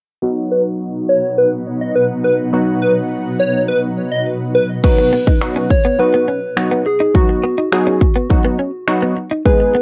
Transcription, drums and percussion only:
4.84 kick loud
4.84 crash medium
5.27 kick medium
5.42 finger snap loud
5.71 kick loud
6.57 finger snap loud
7.15 kick loud
7.72 finger snap loud
8.01 kick loud
8.30 kick medium
8.88 finger snap loud
9.45 kick loud

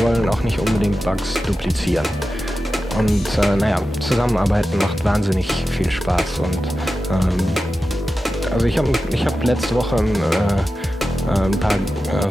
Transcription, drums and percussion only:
0.06 kick medium
0.06 cross-stick soft
0.06 snare medium
0.15 snare soft
0.15 closed hi-hat medium
0.24 cross-stick medium
0.32 kick loud
0.32 closed hi-hat loud
0.32 closed hi-hat medium
0.41 closed hi-hat soft
0.49 kick medium
0.49 closed hi-hat medium
0.58 snare medium
0.58 closed hi-hat soft
0.67 snare loud
0.67 closed hi-hat loud
0.67 closed hi-hat medium
0.75 closed hi-hat soft
0.84 closed hi-hat medium
0.93 snare medium
1.01 closed hi-hat medium
1.01 closed hi-hat loud
1.18 snare loud
1.18 closed hi-hat medium
1.36 snare loud
1.36 closed hi-hat loud
1.36 closed hi-hat medium
1.44 kick loud
1.44 cross-stick soft
1.44 snare loud
1.44 closed hi-hat medium
1.53 closed hi-hat medium
1.62 closed hi-hat medium
1.70 kick loud
1.70 closed hi-hat medium
1.70 closed hi-hat loud
1.79 snare medium
1.87 kick medium
1.87 closed hi-hat medium
1.87 open hi-hat medium
1.96 snare medium
1.96 closed hi-hat soft
2.05 snare loud
2.05 closed hi-hat medium
2.05 closed hi-hat loud
2.13 closed hi-hat soft
2.22 cross-stick medium
2.22 snare loud
2.22 closed hi-hat medium
2.30 snare soft
2.39 closed hi-hat medium
2.39 closed hi-hat loud
2.48 snare loud
2.48 closed hi-hat medium
2.48 closed hi-hat soft
2.56 snare soft
2.56 closed hi-hat medium
2.65 snare soft
2.65 closed hi-hat medium
2.74 snare loud
2.74 closed hi-hat medium
2.74 closed hi-hat loud
2.82 cross-stick soft
2.82 snare soft
2.91 snare loud
2.91 closed hi-hat medium
2.99 cross-stick medium
3.08 kick loud
3.08 closed hi-hat medium
3.08 crash loud
3.17 closed hi-hat soft
3.25 cross-stick medium
3.25 closed hi-hat medium
3.25 closed hi-hat loud
3.34 kick loud
3.34 snare medium
3.42 snare loud
3.42 closed hi-hat medium
3.51 cross-stick soft
3.60 closed hi-hat medium
3.60 closed hi-hat loud
3.68 snare medium
3.77 closed hi-hat medium
3.94 closed hi-hat medium
3.94 closed hi-hat loud
4.03 snare soft
4.12 snare loud
4.12 closed hi-hat medium
4.20 cross-stick soft
4.20 snare medium
4.29 closed hi-hat loud
4.29 closed hi-hat medium
4.37 closed hi-hat soft
4.46 kick loud
4.46 closed hi-hat medium
4.55 snare medium
4.63 cross-stick medium
4.63 closed hi-hat medium
4.63 open hi-hat medium
4.72 snare medium
4.80 snare loud
4.80 closed hi-hat medium
4.89 cross-stick soft
4.98 kick medium
4.98 closed hi-hat loud
4.98 closed hi-hat medium
5.06 kick loud
5.06 snare medium
5.15 closed hi-hat medium
5.24 closed hi-hat soft
5.32 kick loud
5.32 closed hi-hat medium
5.41 closed hi-hat soft
5.49 snare loud
5.49 closed hi-hat medium
5.58 snare medium
5.67 snare soft
5.67 closed hi-hat medium
5.67 closed hi-hat loud
5.84 kick loud
5.84 closed hi-hat medium
5.92 closed hi-hat soft
6.01 cross-stick soft
6.01 closed hi-hat medium
6.10 kick loud
6.10 snare medium
6.18 snare loud
6.18 closed hi-hat medium
6.27 cross-stick soft
6.36 closed hi-hat medium
6.44 snare medium
6.53 closed hi-hat medium
6.70 closed hi-hat medium
6.79 snare soft
6.87 snare loud
6.87 closed hi-hat loud
6.87 closed hi-hat medium
6.96 cross-stick soft
6.96 snare medium
7.05 closed hi-hat medium
7.13 closed hi-hat soft
7.22 kick loud
7.22 closed hi-hat medium
7.30 snare medium
7.39 cross-stick soft
7.39 closed hi-hat medium
7.39 open hi-hat medium
7.48 snare medium
7.56 snare loud
7.56 closed hi-hat medium
7.65 cross-stick soft
7.74 kick medium
7.74 closed hi-hat medium
7.82 kick loud
7.82 snare medium
7.91 snare loud
7.91 closed hi-hat medium
7.99 closed hi-hat soft
8.08 kick loud
8.08 snare loud
8.08 closed hi-hat medium
8.17 snare loud
8.17 closed hi-hat medium
8.25 snare loud
8.25 closed hi-hat medium
8.34 snare loud
8.34 closed hi-hat medium
8.42 snare loud
8.42 closed hi-hat medium
8.60 kick loud
8.60 closed hi-hat medium
8.68 closed hi-hat soft
8.77 cross-stick soft
8.77 closed hi-hat medium
8.86 kick loud
8.86 snare medium
8.94 snare loud
8.94 closed hi-hat medium
9.03 cross-stick soft
9.11 closed hi-hat medium
9.20 snare medium
9.29 closed hi-hat medium
9.46 closed hi-hat medium
9.55 snare soft
9.63 snare loud
9.63 closed hi-hat medium
9.72 cross-stick soft
9.72 snare medium
9.80 closed hi-hat medium
9.89 closed hi-hat soft
9.98 kick loud
9.98 closed hi-hat medium
10.06 snare medium
10.15 cross-stick soft
10.15 closed hi-hat medium
10.15 open hi-hat medium
10.24 snare medium
10.32 snare loud
10.32 closed hi-hat medium
10.41 cross-stick soft
10.49 kick medium
10.49 closed hi-hat loud
10.49 closed hi-hat medium
10.58 kick loud
10.58 snare medium
10.67 closed hi-hat medium
10.75 closed hi-hat soft
10.84 kick loud
10.84 closed hi-hat medium
10.93 closed hi-hat soft
11.01 snare loud
11.01 closed hi-hat medium
11.10 snare medium
11.18 snare soft
11.18 closed hi-hat loud
11.18 closed hi-hat medium
11.36 kick loud
11.36 closed hi-hat medium
11.44 closed hi-hat soft
11.53 cross-stick soft
11.53 closed hi-hat loud
11.53 closed hi-hat medium
11.61 kick loud
11.61 snare medium
11.70 snare loud
11.70 closed hi-hat medium
11.79 cross-stick soft
11.87 closed hi-hat loud
11.87 closed hi-hat medium
11.96 snare medium
12.05 closed hi-hat medium

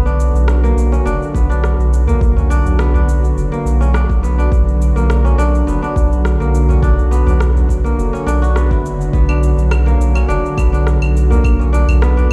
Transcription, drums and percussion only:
0.07 cabasa soft
0.20 cabasa medium
0.35 cabasa soft
0.48 cross-stick loud
0.48 cabasa soft
0.64 cabasa soft
0.78 cabasa medium
0.93 cabasa soft
1.07 cabasa soft
1.22 cabasa soft
1.34 kick medium
1.34 udu medium
1.34 cabasa medium
1.51 cabasa soft
1.64 cross-stick medium
1.64 cabasa soft
1.80 cabasa soft
1.93 cabasa medium
2.07 udu medium
2.07 cabasa soft
2.21 kick loud
2.21 cabasa soft
2.36 udu medium
2.36 cabasa soft
2.51 cabasa medium
2.65 udu medium
2.65 cabasa soft
2.79 cross-stick loud
2.79 cabasa soft
2.94 udu medium
2.94 cabasa soft
3.09 cabasa medium
3.24 cabasa soft
3.38 cabasa soft
3.53 cabasa soft
3.67 cabasa medium
3.82 cabasa soft
3.94 cross-stick loud
3.94 cabasa soft
4.10 kick loud
4.10 cabasa soft
4.24 cabasa medium
4.40 cabasa soft
4.52 kick loud
4.52 cabasa soft
4.68 cabasa soft
4.82 cabasa medium
4.97 cabasa soft
5.10 cross-stick loud
5.10 cabasa soft
5.26 cabasa soft
5.39 cabasa medium
5.55 cabasa soft
5.68 cabasa soft
5.84 cabasa soft
5.96 kick loud
5.96 udu medium
5.96 cabasa medium
6.13 cabasa soft
6.25 cross-stick medium
6.25 cabasa soft
6.41 cabasa soft
6.55 cabasa medium
6.68 udu medium
6.68 cabasa soft
6.83 kick loud
6.83 cabasa soft
6.98 udu medium
6.98 cabasa soft
7.12 cabasa medium
7.27 udu medium
7.27 cabasa soft
7.40 cross-stick medium
7.40 cabasa soft
7.56 udu medium
7.56 cabasa soft
7.69 kick medium
7.69 cabasa medium
7.86 cabasa soft
7.99 cabasa soft
8.15 cabasa soft
8.28 cabasa medium
8.44 cabasa soft
8.56 cross-stick medium
8.56 cabasa soft
8.71 kick loud
8.71 cabasa soft
8.86 cabasa medium
9.01 cabasa soft
9.13 kick loud
9.13 cabasa soft
9.29 cabasa soft
9.29 claves medium
9.43 cabasa medium
9.59 cabasa soft
9.71 cross-stick medium
9.71 cabasa soft
9.71 claves medium
9.88 cabasa soft
10.01 cabasa medium
10.15 cabasa soft
10.15 claves medium
10.30 cabasa soft
10.46 cabasa soft
10.57 kick loud
10.57 udu medium
10.57 cabasa medium
10.57 claves medium
10.74 cabasa soft
10.87 cross-stick medium
10.87 cabasa soft
11.02 cabasa soft
11.02 claves medium
11.17 cabasa medium
11.31 udu medium
11.31 cabasa soft
11.44 kick loud
11.44 cabasa soft
11.44 claves medium
11.60 udu medium
11.60 cabasa soft
11.74 cabasa medium
11.88 udu medium
11.88 cabasa soft
11.88 claves medium
12.02 cross-stick loud
12.02 cabasa soft
12.17 udu medium
12.17 cabasa soft

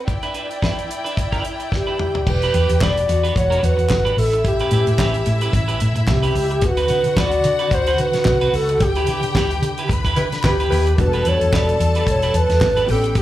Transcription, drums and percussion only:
0.08 kick loud
0.08 closed hi-hat medium
0.23 closed hi-hat soft
0.34 closed hi-hat medium
0.51 closed hi-hat soft
0.62 kick loud
0.62 snare loud
0.79 closed hi-hat soft
0.91 closed hi-hat medium
1.06 closed hi-hat soft
1.17 kick loud
1.17 closed hi-hat medium
1.32 kick medium
1.32 closed hi-hat soft
1.45 closed hi-hat medium
1.60 closed hi-hat soft
1.72 kick loud
1.72 snare medium
1.99 mid tom medium
2.15 floor tom medium
2.27 kick loud
2.27 crash medium
2.42 closed hi-hat soft
2.54 closed hi-hat medium
2.69 closed hi-hat medium
2.81 kick loud
2.81 snare loud
2.81 clap loud
2.97 closed hi-hat medium
3.09 closed hi-hat medium
3.24 closed hi-hat soft
3.36 kick loud
3.36 closed hi-hat medium
3.52 closed hi-hat soft
3.64 closed hi-hat medium
3.79 closed hi-hat soft
3.89 kick loud
3.89 snare loud
3.89 clap loud
4.06 closed hi-hat soft
4.18 open hi-hat medium
4.33 closed hi-hat medium
4.45 kick loud
4.45 closed hi-hat medium
4.59 closed hi-hat soft
4.71 closed hi-hat medium
4.87 closed hi-hat soft
4.99 kick loud
4.99 snare loud
4.99 clap loud
5.14 closed hi-hat soft
5.26 closed hi-hat medium
5.41 closed hi-hat soft
5.53 kick loud
5.53 closed hi-hat medium
5.69 closed hi-hat soft
5.80 closed hi-hat medium
5.96 closed hi-hat soft
6.07 kick loud
6.07 snare loud
6.07 clap loud
6.23 closed hi-hat soft
6.35 open hi-hat medium
6.51 closed hi-hat soft
6.61 kick loud
6.61 closed hi-hat medium
6.77 closed hi-hat soft
6.88 closed hi-hat medium
7.04 closed hi-hat soft
7.17 kick loud
7.17 snare loud
7.17 clap loud
7.31 closed hi-hat medium
7.44 closed hi-hat medium
7.59 closed hi-hat soft
7.71 kick loud
7.71 closed hi-hat medium
7.87 closed hi-hat soft
7.98 closed hi-hat medium
8.13 snare soft
8.13 closed hi-hat medium
8.25 kick loud
8.25 snare loud
8.25 clap medium
8.41 closed hi-hat soft
8.54 open hi-hat medium
8.69 closed hi-hat soft
8.80 kick loud
8.80 closed hi-hat medium
8.95 closed hi-hat soft
9.07 closed hi-hat medium
9.23 closed hi-hat soft
9.35 kick loud
9.35 snare loud
9.35 clap loud
9.51 closed hi-hat soft
9.63 closed hi-hat medium
9.78 closed hi-hat medium
9.89 kick loud
9.89 closed hi-hat medium
10.05 kick medium
10.05 closed hi-hat soft
10.16 closed hi-hat medium
10.32 snare soft
10.32 closed hi-hat soft
10.43 kick loud
10.43 snare loud
10.43 clap medium
10.60 closed hi-hat soft
10.72 open hi-hat medium
10.87 closed hi-hat soft
10.98 kick loud
10.98 closed hi-hat medium
11.13 closed hi-hat soft
11.25 closed hi-hat medium
11.41 closed hi-hat soft
11.53 kick loud
11.53 snare loud
11.53 clap loud
11.69 closed hi-hat soft
11.80 closed hi-hat medium
11.95 closed hi-hat soft
12.07 kick loud
12.07 closed hi-hat medium
12.22 closed hi-hat soft
12.34 closed hi-hat medium
12.50 snare soft
12.50 closed hi-hat soft
12.61 kick loud
12.61 snare loud
12.61 clap loud
12.77 closed hi-hat soft
12.88 open hi-hat medium
13.04 closed hi-hat medium
13.15 kick loud
13.15 closed hi-hat medium

